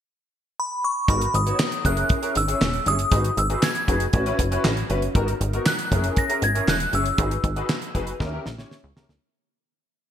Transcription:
0.60 B5
0.84 C#6
1.08 G#1 B3 D#4 F#4 A#4 B5, kick, closed hi-hat
1.21 closed hi-hat
1.34 G#1 D#6, closed hi-hat
1.46 B3 D#4 F#4 C#5, closed hi-hat
1.59 snare, clap
1.72 closed hi-hat
1.84 F#1 C#4 E4 G#4 A#4 F#6, kick, closed hi-hat
1.97 closed hi-hat
2.09 kick, closed hi-hat
2.22 C#4 E4 G#4 A#4, closed hi-hat
2.35 G#1 E6, closed hi-hat
2.48 C#4 E4 G#4 C#5, closed hi-hat
2.61 E1, snare, clap
2.73 closed hi-hat
2.86 G1 C#4 E4 G#4 C#5 D#6, closed hi-hat
2.99 closed hi-hat
3.11 G#1 D#4 F#4 G#4 B4, kick, closed hi-hat
3.24 closed hi-hat
3.37 G#1 E6, closed hi-hat
3.49 D#4 F#4 G#4 B4, closed hi-hat
3.63 G#6, snare, clap
3.75 closed hi-hat
3.87 F#1 D#4 F#4 G#4 B4, kick, closed hi-hat
4.00 closed hi-hat
4.13 A1 C#4 E4 F#4 B4, kick, closed hi-hat
4.26 C#4 E4 F#4 B4, closed hi-hat
4.39 F#1, kick, closed hi-hat
4.51 C#4 E4 F#4 B4, closed hi-hat
4.64 A1, snare, clap
4.77 closed hi-hat
4.89 G1 C#4 E4 F#4 B4, closed hi-hat
5.02 closed hi-hat
5.15 G#1 B3 D#4 F#4 A#4, kick, closed hi-hat
5.28 closed hi-hat
5.40 G#1, closed hi-hat
5.53 B3 D#4 F#4 A#4, closed hi-hat
5.66 F#6, snare, clap
5.79 closed hi-hat
5.91 F#1 C#4 E4 G#4 A#4, kick, closed hi-hat
6.04 closed hi-hat
6.17 A#6, kick, closed hi-hat
6.29 C#4 E4 G#4 A#4, closed hi-hat
6.42 G#1 G#6, closed hi-hat
6.54 C#4 E4 G#4 A#4, closed hi-hat
6.68 E1 F#6, snare, clap
6.80 closed hi-hat
6.92 G1 C#4 E4 G#4 C#5 E6, closed hi-hat
7.06 closed hi-hat
7.18 G#1 D#4 F#4 G#4 B4, kick, closed hi-hat
7.31 closed hi-hat
7.44 G#1, kick, closed hi-hat
7.56 D#4 F#4 G#4 B4, closed hi-hat
7.69 snare, clap
7.82 closed hi-hat
7.94 F#1 D#4 F#4 G#4 B4, kick, closed hi-hat
8.07 closed hi-hat
8.19 D#2 C#4 E4 G4 A#4, kick, snare
8.32 C#4 E4 G4 A#4
8.46 A#1, snare
8.58 C#4 E4 G4 C#5, snare
8.71 snare
8.84 C#2
8.96 C#2 C#4 E4 G4 A#4, snare
9.09 D2, snare

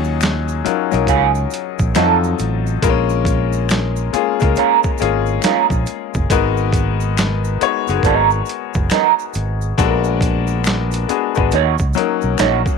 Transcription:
Already playing: D#2 F#3 C#4 D#4 F4 G#4
0.04 shaker
0.21 finger snap, snare, closed hi-hat, shaker
0.48 shaker
0.65 F#3 C#4 D#4 F4 A#4, muted fretless electric bass stroke, closed hi-hat, shaker
0.91 B1 F#3 C#4 D#4 F4 A#4, closed hi-hat, shaker
1.07 C#2 F#3 C#4 F4 G#4, kick, closed hi-hat, shaker
1.35 shaker
1.51 closed hi-hat, shaker
1.79 A#1, kick, shaker
1.95 F2 F#3 C4 D#4 F4 F#4 A4, finger snap, snare, closed hi-hat, shaker
2.04 A4
2.24 shaker
2.39 A1, closed hi-hat, shaker
2.67 shaker
2.82 A#1 G#3 A#3 B3 F4 A#4, kick, closed hi-hat, shaker
2.89 C#4
3.09 shaker
3.25 kick, closed hi-hat, shaker
3.53 shaker
3.69 finger snap, snare, closed hi-hat, shaker
3.96 shaker
4.13 G#3 A#3 C#4 F4 G#4, muted fretless electric bass stroke, closed hi-hat, shaker
4.40 C#2 G#3 A#3 C#4 F4 A#4, kick, closed hi-hat, shaker
4.56 G#3 C#4 F4 A#4, closed hi-hat, shaker
4.83 kick, shaker
4.98 G#1 G#3 A#3 C#4 F4 G#4, closed hi-hat, shaker
5.26 shaker
5.42 G#3 C#4 F4 A#4, finger snap, snare, closed hi-hat, shaker
5.70 A#1, kick, shaker
5.86 closed hi-hat, shaker
6.14 F#1, kick, shaker
6.30 G#1 G#3 B3 D#4 F#4 A#4, kick, closed hi-hat, shaker
6.57 shaker
6.73 kick, closed hi-hat, shaker
7.01 shaker
7.17 finger snap, snare, closed hi-hat, shaker
7.44 shaker
7.61 G#3 B3 D#4 F#4 C#5, closed hi-hat, shaker
7.87 F#1 G#3 B3 D#4 F#4 G#4, closed hi-hat, shaker
7.96 A#4
8.03 G#1 F3 B3 D#4 A#4, kick, closed hi-hat, shaker
8.15 F#3
8.30 shaker
8.46 closed hi-hat, shaker
8.74 F#1, kick, shaker
8.90 F#3 B3 D#4 A#4, finger snap, snare, closed hi-hat, shaker
9.19 shaker
9.34 G#1, closed hi-hat, shaker
9.61 shaker
9.78 A#1 G#3 B3 D4 F#4 A4, kick, closed hi-hat, shaker
9.86 A#4
10.04 shaker
10.21 kick, closed hi-hat, shaker
10.47 shaker
10.64 finger snap, snare, closed hi-hat, shaker
10.91 closed hi-hat, shaker
11.09 G#3 B3 D4 F#4 G#4, closed hi-hat, shaker
11.35 G#1 G#3 B3 D4 F#4 B4, kick, shaker
11.51 D#2 A#3 D#4 F#4, closed hi-hat, shaker
11.55 C#5
11.78 C#2, kick, shaker
11.93 F#3 A#3 C#4 D#4 A#4, shaker
11.98 closed hi-hat
12.21 B1, shaker
12.38 A#1 A#3 D#4 F#4 C#5, finger snap, snare, closed hi-hat, shaker
12.66 kick, shaker

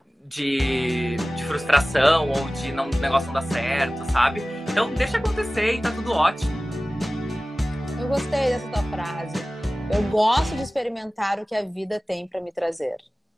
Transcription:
0.60 E2 B2 E3 G3 B3 G4, kick, closed hi-hat
0.89 E3 G3 B3 G4, closed hi-hat
1.18 E2 B2 E3 G3 B3 G4, snare, closed hi-hat
1.47 E3 G3 B3 G4, closed hi-hat
1.75 B1 E3 G3 B3 G4, kick, closed hi-hat
2.04 E3 G3 B3 G4, closed hi-hat
2.34 E2 B2 E3 G3 B3 G4, snare, closed hi-hat
2.62 E3 G3 B3 G4, closed hi-hat
2.92 E2 B2 E3 G3 B3 G4, kick, closed hi-hat
3.21 E3 G3 B3 G4, closed hi-hat
3.50 E2 B2 E3 G3 B3 G4, snare, closed hi-hat
3.79 E3 G3 B3 G4, closed hi-hat
4.08 E2 E3 G3 B3 G4, kick, closed hi-hat
4.37 E3 G3 B3 G4, closed hi-hat
4.66 E2 B2 E3 G3 B3 G4, snare, closed hi-hat
4.96 C#2 E3 G3 B3 G4, kick, closed hi-hat
5.25 D2 D3 A3 D4 F#4, kick, closed hi-hat
5.54 D3 A3 D4 F#4, closed hi-hat
5.83 D3 A3 D4 F#4, snare, closed hi-hat
6.13 A3 D4 F#4, closed hi-hat
6.41 A1 D3 A3 D4 F#4, kick, closed hi-hat
6.71 A3 D4 F#4, closed hi-hat
7.00 D3 A3 D4 F#4, snare, closed hi-hat
7.29 A3 D4 F#4, closed hi-hat
7.58 D2 D3 A3 D4 F#4, kick, closed hi-hat
7.87 D3 A3 D4 F#4, closed hi-hat
8.16 D3 A3 D4 F#4, snare, closed hi-hat
8.45 A3 D4 F#4, closed hi-hat
8.75 D2 D3 A3 D4 F#4, kick, closed hi-hat
9.04 A3 D4 F#4, closed hi-hat
9.34 D3 A3 D4 F#4, snare, closed hi-hat
9.63 B1 A3 D4 F#4, kick, closed hi-hat
9.92 E1 E2 B2 E3 G3 B3 G4, kick, snare
10.36 E1 E2 B2 E3 G3 B3 G4, kick, crash

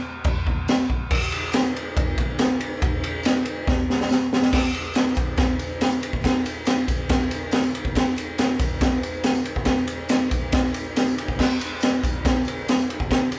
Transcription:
0.24 kick, crash
0.47 kick
0.68 snare, tambourine, crash
0.90 kick
1.11 kick, crash
1.32 ride
1.52 snare, ride, tambourine
1.76 ride
1.97 kick, ride
2.18 kick, ride
2.39 snare, ride, tambourine
2.60 ride
2.82 kick, ride
3.04 ride
3.23 snare, ride, tambourine
3.45 ride
3.67 kick, snare
3.90 snare
4.01 snare
4.09 snare, tambourine
4.33 snare
4.42 snare
4.52 kick, snare, crash, tambourine
4.73 ride, tambourine
4.94 snare, ride, tambourine
5.15 kick, ride, tambourine
5.36 kick, snare, ride, tambourine
5.48 tambourine
5.59 ride, tambourine
5.69 tambourine
5.81 snare, ride, tambourine
5.90 tambourine
6.00 ride, tambourine
6.13 kick
6.21 kick, ride, tambourine
6.26 snare
6.45 ride, tambourine
6.65 snare, ride, tambourine
6.79 tambourine
6.88 kick, ride, tambourine
6.98 tambourine
7.09 kick, snare, ride, tambourine
7.20 tambourine
7.31 ride, tambourine
7.51 snare, ride, tambourine
7.62 tambourine
7.75 ride
7.85 kick
7.95 kick, snare, ride, tambourine
8.16 ride, tambourine
8.38 snare, ride, tambourine
8.51 tambourine
8.59 kick, ride, tambourine
8.81 kick, snare, ride, tambourine
8.93 tambourine
9.03 ride, tambourine
9.15 tambourine
9.24 snare, ride, tambourine
9.35 tambourine
9.45 ride
9.56 kick
9.65 kick, snare, ride, tambourine
9.78 tambourine
9.87 ride, tambourine
10.09 snare, ride, tambourine
10.31 kick, ride, tambourine
10.52 kick, snare, ride, tambourine
10.64 tambourine
10.74 ride, tambourine
10.87 tambourine
10.96 snare, ride, tambourine
11.08 tambourine
11.18 ride, tambourine
11.28 kick, tambourine
11.39 kick, snare, tambourine, crash
11.59 ride, tambourine
11.81 snare, ride, tambourine
12.04 kick, ride, tambourine
12.12 tambourine
12.25 kick, snare, ride, tambourine
12.36 tambourine
12.45 ride, tambourine
12.57 tambourine
12.68 snare, ride, tambourine
12.78 tambourine
12.90 ride
13.00 kick
13.11 kick, snare, ride, tambourine
13.32 ride, tambourine

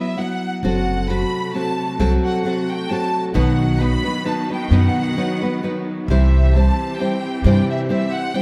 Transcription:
Already playing: F#3 B3 E4 B4 E5
0.18 F#3 B3 E4 B4 F#5
0.63 F#1 C3 F#3 A3 C4 F#4 A4 F#5
1.09 F#3 C4 F#4 A4 B5
1.54 F#3 C4 F#4 A4 A5
1.99 C2 F#3 C4 F#4 A4 A5
2.24 F#5
2.44 F#3 C4 F#4 A4 F#5
2.69 G5
2.90 F#3 C4 F#4 A4 A5
3.34 B1 B2 D#3 F#3 B3 D#4 B4 F#5
3.79 F#3 B3 D#4 B4 B5
4.04 F#3 B3 D#4 B4
4.25 F#3 B3 D#4 B4 A5
4.50 F#3 B3 D#4 B4 G5
4.71 F#2 B2 D#3 F#3 B3 D#4 B4 F#5
5.17 F#3 B3 D#4 B4
5.42 F#3 B3 D#4 B4
5.63 F#3 B3 D#4 B4
6.08 C2 C3 E3 G3 C4 E4 G4 C5 E5
6.53 G3 C4 E4 C5 A5
6.99 G3 C4 E4 C5 G5
7.44 G2 C3 E3 G3 C4 E4 C5 G5
7.71 E5
7.89 G3 C4 E4 C5 E5
8.13 F#5
8.34 G3 C4 E4 C5 G5

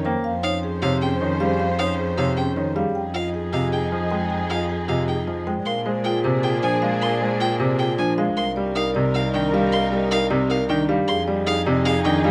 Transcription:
Already playing: F2 D#3 C#5
0.05 A#3 C5 G5
0.24 F2 C#4 C5 F5
0.43 D#4 C#5 F5
0.63 G#4
0.82 C3 D#4 C#5 F5
1.01 C#4 G#4 G5
1.21 D#3 C#5
1.40 G3 G#4 F5
1.60 F5
1.79 D#4 C#5 F5
1.99 G#4
2.18 C3 D#4 C#5 F5
2.37 C#4 G#4 G5
2.56 D#3 C#5
2.76 G3 G#4 F5
2.95 F2 D#4 G#4 G5
3.14 F4 D#5 F5
3.34 G#4
3.53 C3 F4 D#5 F5
3.72 D#4 G#4 G5
3.92 F3 D#5
4.10 G#3 C5 G5
4.30 G5
4.50 F4 D#5 F5
4.69 G#4
4.88 C3 F4 D#5 F5
5.08 D#4 G#4 G5
5.27 F3 D#5
5.47 G#3 C5 G5
5.66 A#2 D4 G#4 A#4 F5 C6
5.86 G#3 C5
6.04 F4 G#4 G5
6.24 C3 C5
6.43 F4 G#4 G5
6.62 F3 D4 C5 G#5
6.82 G#3 F5
7.01 A#4 F5 C6
7.21 G#3 C5
7.40 F4 G#4 G5
7.60 C3 C5
7.79 F4 G#4 G5
7.98 F3 D4 C5 G#5
8.18 G#3 F5
8.37 C2 D#4 A#4 F5 C6
8.56 G3 D5
8.75 D#4 A#4 F5
8.95 C3 D5
9.14 D#4 A#4 F5
9.34 D#3 D4 D5 G5
9.53 G3 F5
9.72 A#4 F5 C6
9.92 G3 D5
10.11 D#4 A#4 F5
10.30 C3 D5
10.50 D#4 A#4 F5
10.69 D#3 D4 D5 G5
10.89 G3 F5
11.08 F2 D#4 G#4 F5 C6
11.28 G3 D5
11.47 D#4 G#4 F5
11.66 C3 D5
11.85 D#4 G#4 F5
12.04 D#3 D4 D5 G5
12.24 G3 F5

